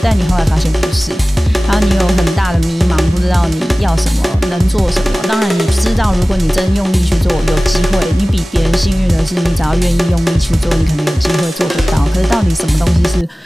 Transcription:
0.02 kick
0.11 kick, ride
0.20 snare
0.29 808-style bass D#1, ride
0.39 snare
0.47 808-style bass A1, kick, ride
0.56 snare
0.65 ride
0.74 snare
0.83 snare, ride
0.92 kick
1.01 ride
1.10 snare
1.19 808-style bass G1, open hi-hat
1.29 ride
1.37 808-style bass D2, snare, ride
1.46 kick
1.55 808-style bass A1, snare, ride
1.64 snare
1.73 snare, ride
1.82 snare, ride
1.90 808-style bass A1, snare, ride
2.00 snare, ride
2.09 snare, ride
2.18 snare, ride
2.27 snare, ride
2.36 kick
2.45 ride
2.54 kick
2.63 ride
2.81 808-style bass C2, snare, ride
2.90 snare
2.98 snare, ride
3.08 kick
3.17 ride
3.34 kick, ride
3.44 snare
3.52 ride
3.61 snare
3.70 808-style bass A1, snare, ride
3.80 kick
3.88 ride
3.98 snare
4.06 open hi-hat
4.16 ride
4.24 snare, ride
4.34 kick
4.42 snare, ride
4.52 snare
4.60 808-style bass A1, kick, ride
4.70 ride
4.78 808-style bass D1, kick, ride
4.88 snare
4.96 snare, ride
5.06 snare, ride
5.14 snare, ride
5.24 snare, ride
5.33 snare, ride
5.42 snare, ride
5.50 snare, ride
5.60 snare, ride
5.68 808-style bass C2, snare, ride
5.78 snare
5.86 808-style bass D1, snare, ride
5.95 kick
6.04 kick, ride
6.13 snare
6.22 808-style bass D1, kick, ride
6.31 snare
6.40 ride
6.49 snare
6.58 snare, ride
6.67 kick
6.76 ride
6.85 snare
6.94 808-style bass C2, open hi-hat
7.03 ride
7.12 808-style bass G1, snare, ride
7.21 kick
7.30 808-style bass D1, snare, ride
7.39 snare
7.48 snare, ride
7.57 snare, ride
7.66 808-style bass D1, snare, ride
7.75 snare, ride
7.84 snare, ride
7.93 snare, ride
8.02 snare, ride
8.11 kick
8.20 ride
8.29 kick
8.38 ride
8.55 808-style bass F1, snare, ride
8.65 snare
8.74 snare, ride
8.83 kick
8.92 ride
9.09 kick, ride
9.19 snare
9.28 ride
9.37 snare
9.45 808-style bass F1, snare, ride
9.55 kick
9.64 ride
9.73 snare
9.82 open hi-hat
9.91 ride
9.99 snare, ride
10.09 kick
10.17 ride
10.27 snare, ride
10.35 808-style bass F1, kick
10.45 ride
10.53 808-style bass F1, kick, ride
10.63 snare
10.71 snare, ride
10.80 kick
10.89 ride
10.99 snare
11.07 snare, ride
11.16 kick
11.25 snare, ride
11.30 snare, ride
11.34 snare, ride
11.39 snare, ride
11.43 open hi-hat
11.52 ride
11.61 snare, ride
11.70 snare, ride
11.79 808-style bass D#1, snare, ride
11.88 snare, ride
11.97 808-style bass A1, kick, ride
12.06 snare
12.15 ride
12.24 snare
12.32 snare, ride
12.42 kick
12.50 ride
12.60 snare
12.68 808-style bass G1, open hi-hat
12.78 ride
12.87 808-style bass D2, snare, ride
12.96 kick
13.04 808-style bass A1, snare, ride
13.14 snare

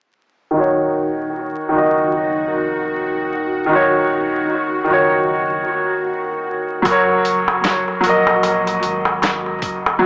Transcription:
0.51 sub bass D#1, upright piano D#3 D#4, synth drone F#4
0.57 upright piano F#4 C#5
1.69 sub bass F#1, upright piano D#3 D#4
1.75 upright piano F#4 D#5
2.52 sub bass F1
3.31 sub bass D#1
3.66 upright piano D#3 D#4
3.72 upright piano F#4 C#5
4.84 upright piano D#3 D#4
4.89 sub bass F#1, upright piano F#4 C#5
6.82 sub bass F#1, upright piano F#3 F#4, kick, closed hi-hat, darbuka tek
6.88 upright piano A#4 C#5
7.09 darbuka tek
7.25 closed hi-hat
7.48 darbuka tek
7.64 snare, closed hi-hat, darbuka tek
7.88 darbuka tek
8.01 upright piano F#3 F#4, closed hi-hat
8.05 sub bass A#1, upright piano A#4
8.09 upright piano D#5
8.27 darbuka tek
8.43 closed hi-hat, darbuka tek
8.67 closed hi-hat, darbuka tek
8.83 sub bass G#1, closed hi-hat
9.05 darbuka tek
9.22 snare, closed hi-hat, darbuka tek
9.46 darbuka tek
9.62 sub bass F#1, kick, closed hi-hat
9.86 darbuka tek
9.99 upright piano F#3 F#4

